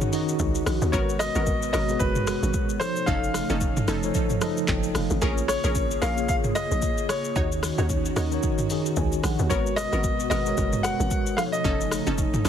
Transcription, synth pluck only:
0.93 B3 F#4 A#4
1.35 B3 F#4 A#4
1.73 B3 F#4 A#4
3.07 C#4 D#4 A4
3.50 C#4 D#4 A4
3.88 C#4 D#4 A4
5.22 C#4 G#4 A#4
5.64 C#4 G#4 A#4
6.02 C#4 G#4 A#4
7.36 D#4 F#4 C#5
7.78 D#4 F#4 C#5
8.16 D#4 F#4 C#5
9.50 B3 F#4 A#4
9.92 B3 F#4 A#4
10.30 B3 F#4 A#4
11.64 C#4 D#4 A4
12.07 C#4 D#4 A4
12.45 C#4

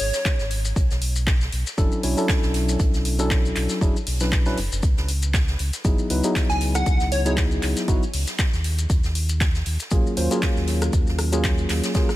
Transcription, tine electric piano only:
1.78 F#3 C#4 D4 E4 A4
2.03 F#3 C#4 D4 E4 C#5
2.17 F#3 C#4 D4 E4 A4
3.19 F#3 C#4 D4 E4 A4
3.81 F#3 C#4 D4 E4 G#4
4.21 F#3 C#4 D4 E4 B4
4.46 F#3 C#4 D4 E4 B4
5.84 F#3 B3 D#4 E4 G#4
6.10 F#3 B3 D#4 E4 B4
6.24 F#3 B3 D#4 E4 G#4
7.25 F#3 B3 D#4 E4 G#4
7.88 F#3 B3 D#4 E4 F#4
9.91 F#3 A#3 C#4 F4 G#4
10.17 F#3 A#3 C#4 F4 C5
10.31 F#3 A#3 C#4 F4 G#4
11.32 F#3 A#3 C#4 F4 G#4
11.95 F#3 A#3 C#4 F4 G#4

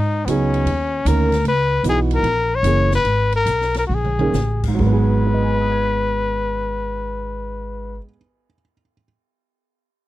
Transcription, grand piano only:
0.28 F#3 B3 D#4 G#4
1.06 D#3 A#3 C#4 A#4
1.85 E3 B3 D#4 F#4
2.64 E3 A#3 C#4 G#4
4.20 D#3 A#3 C#4 G#4
4.68 G#2
4.74 F#3
4.80 G#3
4.87 B3
4.93 G#4
5.27 B4
5.34 D#5
5.42 G#5
5.51 B5
5.61 D#6
5.72 G#6
5.84 B6

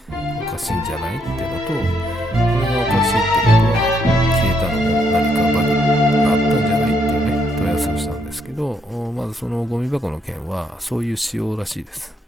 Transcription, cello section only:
0.12 D3
0.68 A2
1.25 C3
1.80 F2
2.35 A#2
2.90 G2
3.47 A2
4.06 E2
4.69 D2

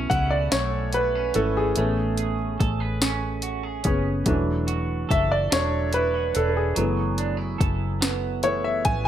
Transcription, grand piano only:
Already playing: E3 A3 C#4
0.10 F#5
0.31 D5
0.52 C#5
0.94 B4
1.35 E3 A3 C#4 A4
1.57 G#4
1.77 A3 B3 C#4
3.86 B3 C#4 G#4
4.27 F#3 A3 D4
5.11 E5
5.32 D5
5.52 F#3 A3 D4 C#5
5.94 B4
6.36 A4
6.49 A4
6.57 G#4
6.77 E3 F#3 A3 B3
8.43 E3 A3 B3 C#5
8.64 E5
8.85 G#5

